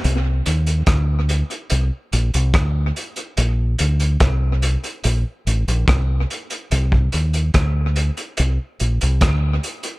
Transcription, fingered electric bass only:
\new Staff \with { instrumentName = "Fingered electric bass" } { \clef bass \time 4/4 \key c \dorian \tempo 4 = 72 c,8 ees,8 d,8. r16 c,16 r16 bes,,16 c,16 d,8 r8 | bes,,8 d,8 c,8. r16 bes,,16 r16 a,,16 bes,,16 c,8 r8 | c,8 ees,8 d,8. r16 c,16 r16 bes,,16 c,16 d,8 r8 | }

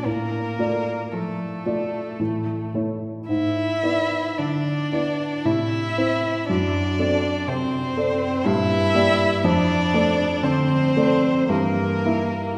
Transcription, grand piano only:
\new Staff \with { instrumentName = "Grand piano" } { \time 3/4 \key d \minor \tempo 4 = 57 a,8 <a f' d''>4 <a f' d''>8 a,8 <a e' cis''>8 | gis,8 <b e' d''>4 <b e' d''>8 a,8 <c' e' c''>8 | fis,8 <c' a' d''>4 <c' a' d''>8 g,8 <bes g' d''>8 | f,8 <a a' d''>4 <a a' d''>8 g,8 <bes e' e''>8 | }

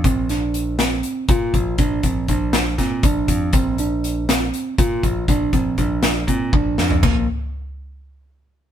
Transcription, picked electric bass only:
\new Staff \with { instrumentName = "Picked electric bass" } { \clef bass \time 7/8 \key bes \major \tempo 4 = 120 bes,,2 r8 bes,8 bes,,8 | bes,,8 bes,,8 bes,,4 bes,8 bes,,8 f,8 | bes,,2 r8 bes,8 bes,,8 | bes,,8 bes,,8 bes,,4 bes,8 bes,,8 f,8 |
bes,,8 r2. | }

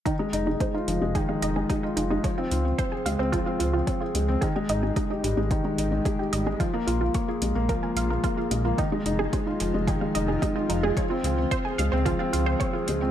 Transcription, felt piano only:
\new Staff \with { instrumentName = "Felt piano" } { \time 4/4 \key f \minor \tempo 4 = 110 ees16 aes16 ees'16 aes16 aes16 f'16 f16 aes16 ees16 aes16 ees'16 aes16 aes16 f'16 f16 aes16 | f16 c'16 f'16 c'16 c'16 aes'16 aes16 c'16 f16 c'16 f'16 c'16 c'16 aes'16 aes16 c'16 | ees16 aes16 ees'16 aes16 aes16 g'16 g16 aes16 ees16 aes16 ees'16 aes16 aes16 g'16 g16 aes16 | f16 bes16 f'16 bes16 bes16 aes'16 aes16 bes16 f16 bes16 f'16 bes16 bes16 aes'16 aes16 bes16 |
ees16 aes16 ees'16 aes16 aes16 f'16 f16 aes16 ees16 aes16 ees'16 aes16 aes16 f'16 f16 aes16 | f16 c'16 f'16 c'16 c'16 aes'16 aes16 c'16 f16 c'16 f'16 c'16 c'16 aes'16 aes16 c'16 | }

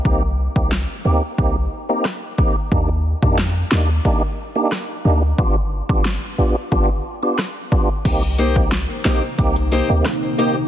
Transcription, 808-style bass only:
\new Staff \with { instrumentName = "808-style bass" } { \clef bass \time 4/4 \key c \minor \tempo 4 = 90 c,8. c,8 r16 d,16 r16 c,8 r4. | ees,8. f,8. ees,8 r4. d,8 | g,,8. g,,8 r16 a,,16 r16 g,,8 r4. | c,4~ c,16 r16 bes,,16 r16 c,8. d,16 r4 | }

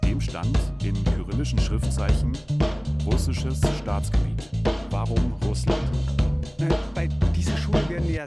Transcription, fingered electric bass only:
\new Staff \with { instrumentName = "Fingered electric bass" } { \clef bass \time 4/4 \key a \dorian \tempo 4 = 117 a,,8 r16 a,,16 r8 a,,8 r8 b,,8 r16 c,16 c,16 cis,16 | d,8 r16 d16 r8 d,8 e,8 d,8 d16 r16 d,16 aes,,16 | a,,8 r16 a,,16 r8 a,,8 r8 b,,8 r16 c,16 c,16 cis,16 | d,8 r16 d16 r8 d,8 e,8 d,8 d16 r16 d,16 aes,,16 | }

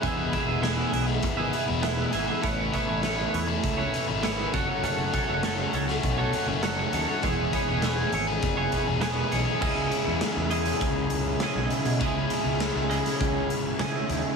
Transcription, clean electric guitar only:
\new Staff \with { instrumentName = "Clean electric guitar" } { \time 4/4 \key cis \minor \tempo 4 = 100 <e gis b e' gis' e''>8 <b e' gis' e''>16 <b e' gis' e''>16 <e gis b e' gis' e''>8 <b e' gis' e''>8. <b e' gis' e''>8. <e gis b e' gis' e''>8 <b e' gis' e''>16 <b e' gis' e''>16 | <a b e' b' cis''>8 <b e' b' cis''>16 <e' b' cis''>16 <a b e' b' cis''>8 <b e' b' cis''>8. <e' b' cis''>8. <a b e' b' cis''>8 <fis cis' fis' a' cis''>16 <fis' a' cis''>16 | <fis cis' fis' a' cis''>8 <cis' fis' a' cis''>16 <fis' a' cis''>16 <fis cis' fis' a' cis''>8 <cis' fis' a' cis''>8. <fis' a' cis''>8. <fis cis' fis' a' cis''>8 <cis' fis' a' cis''>16 <fis' a' cis''>16 | <e gis b e' gis' cis''>8 <b e' gis' cis''>16 <b e' gis' cis''>16 <e gis b e' gis' cis''>8 <b e' gis' cis''>8. <b e' gis' cis''>8. <e gis b e' gis' cis''>8 <b e' gis' cis''>16 <b e' gis' cis''>16 |
<cis gis cis' e' gis' dis''>4. <cis gis cis' e' gis' dis''>4. <cis gis cis' e' gis' dis''>4 | <cis gis cis' e' gis' dis''>4. <cis gis cis' e' gis' dis''>4. <cis gis cis' e' gis' dis''>4 | }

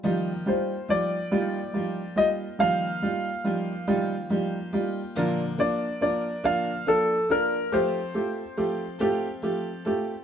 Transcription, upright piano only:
\new Staff \with { instrumentName = "Upright piano" } { \time 6/8 \key ees \lydian \tempo 4. = 47 <g ees' f'>8 <g ees' f'>8 <g ees' f'>8 <g ees' f'>8 <g ees' f'>8 <g ees' f'>8 | <g ees' f'>8 <g ees' f'>8 <g ees' f'>8 <g ees' f'>8 <g ees' f'>8 <g ees' f'>8 | <bes d' f'>8 <bes d' f'>8 <bes d' f'>8 <bes d' f'>8 <bes d' f'>8 <bes d' f'>8 | <a f' g'>8 <a f' g'>8 <a f' g'>8 <a f' g'>8 <a f' g'>8 <a f' g'>8 | }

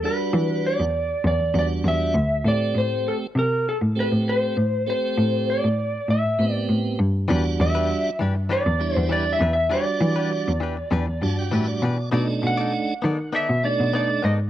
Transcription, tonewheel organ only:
\new Staff \with { instrumentName = "Tonewheel organ" } { \time 4/4 \key e \minor \tempo 4 = 99 << { r1 | r1 | r1 | r1 |
r2 r8 a''16 g''16 e''16 d''8. | r1 | } \\ { <g d' fis'>4. r4 <g d' fis'>4 r8 | <a c' g'>4. r4 <a c' g'>4 r8 | <a c' g'>4. r4 <b c' g'>4 r8 | <g d' fis'>4. r4 <g d' e'>4 r8 |
<g d' fis'>4. r4 <g d' fis'>4 r8 | <a d' dis'>4. r4 <a d' dis'>4 r8 | } >> }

